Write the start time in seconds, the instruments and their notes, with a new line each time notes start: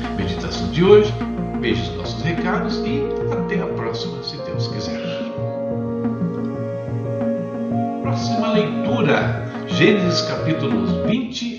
Already playing: sub bass A#1, ambient pad A#3 F4 G#4 A#4 F5
0.04 synth arpeggio sound A#3
0.21 synth arpeggio sound F3
0.37 synth arpeggio sound A#3
0.54 synth arpeggio sound A#2
0.87 synth arpeggio sound A#2
1.04 synth arpeggio sound A#2
1.21 synth arpeggio sound A#3
1.38 synth arpeggio sound F3
1.54 synth arpeggio sound A#3
1.71 synth arpeggio sound A#2
2.04 synth arpeggio sound A#2
2.21 synth arpeggio sound A#2
2.38 synth arpeggio sound A#3, soft synth lead G#4
2.54 synth arpeggio sound F3
2.71 synth arpeggio sound A#3
2.88 synth arpeggio sound A#2
3.04 soft synth lead A#4
3.21 synth arpeggio sound A#2
3.38 synth arpeggio sound F3
3.54 synth arpeggio sound F3
3.71 synth arpeggio sound A#2
3.87 synth arpeggio sound A#2
4.04 synth arpeggio sound F3
4.37 ambient pad A#2 A#3 C#4 G#4 A#4, soft synth lead C5
4.54 synth arpeggio sound A#2
4.71 synth arpeggio sound A#2, soft synth lead C#5
4.87 synth arpeggio sound A#3
5.04 synth arpeggio sound F3
5.21 synth arpeggio sound A#3
5.38 synth arpeggio sound A#2
5.71 synth arpeggio sound A#2, soft synth lead A#4
5.88 synth arpeggio sound A#2
6.04 synth arpeggio sound A#3
6.21 synth arpeggio sound F3
6.38 synth arpeggio sound A#3, soft synth lead C#5
6.54 synth arpeggio sound A#2
6.88 synth arpeggio sound A#2
7.04 synth arpeggio sound A#2, soft synth lead C#5
7.21 synth arpeggio sound A#3
7.38 synth arpeggio sound F3
7.54 synth arpeggio sound A#3
7.71 synth arpeggio sound A#2, soft synth lead F5
8.04 synth arpeggio sound A#2
8.21 synth arpeggio sound A#2
8.38 synth arpeggio sound A#3, soft synth lead D#5
8.54 synth arpeggio sound F3
8.71 synth arpeggio sound A#3, soft synth lead C#5
8.88 synth arpeggio sound A#2
9.21 synth arpeggio sound A#2
9.38 synth arpeggio sound A#2
9.54 synth arpeggio sound A#3
9.71 synth arpeggio sound F3, soft synth lead D#5
9.88 synth arpeggio sound A#3
10.04 synth arpeggio sound A#2
10.38 synth arpeggio sound A#2, soft synth lead C#5
10.54 synth arpeggio sound A#2
10.71 synth arpeggio sound A#3
10.88 synth arpeggio sound F3
11.04 synth arpeggio sound A#3, soft synth lead D#5